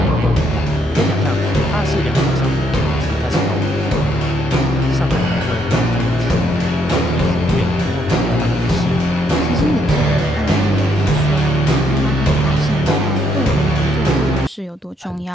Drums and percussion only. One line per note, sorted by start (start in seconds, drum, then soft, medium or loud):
0.07 floor tom loud
0.22 floor tom loud
0.36 kick loud
0.36 ride loud
0.66 ride medium
0.95 snare loud
0.95 ride loud
1.25 ride medium
1.41 snare soft
1.55 kick loud
1.55 ride loud
1.85 ride medium
2.15 snare loud
2.15 ride loud
2.44 ride medium
2.74 kick loud
2.74 ride loud
3.03 ride medium
3.33 snare loud
3.33 ride medium
3.62 ride medium
3.78 snare soft
3.91 kick loud
3.91 ride medium
4.21 ride medium
4.51 snare loud
4.51 ride loud
4.82 ride medium
5.10 kick loud
5.10 crash loud
5.41 ride medium
5.71 snare loud
5.71 ride loud
6.00 ride medium
6.17 snare soft
6.30 kick loud
6.30 ride loud
6.60 ride medium
6.89 snare loud
6.89 ride loud
7.19 kick loud
7.19 ride medium
7.49 kick loud
7.49 ride medium
7.79 ride medium
8.10 snare loud
8.10 ride loud
8.40 ride medium
8.57 snare soft
8.69 kick loud
8.69 ride medium
9.00 ride medium
9.29 snare loud
9.29 ride medium
9.59 kick loud
9.59 ride medium
9.89 kick loud
9.89 crash loud
10.18 ride medium
10.47 snare loud
10.47 ride medium
10.78 ride medium
10.94 snare soft
11.07 kick loud
11.07 ride loud
11.37 ride medium
11.67 snare loud
11.67 ride loud
11.84 snare soft
11.96 ride medium
12.26 kick loud
12.26 ride loud
12.56 ride medium
12.86 snare loud
12.86 ride medium
13.16 ride medium
13.32 snare soft
13.46 kick loud
13.46 ride loud
13.76 ride medium
14.05 snare loud
14.05 ride medium
14.23 snare soft
14.36 ride medium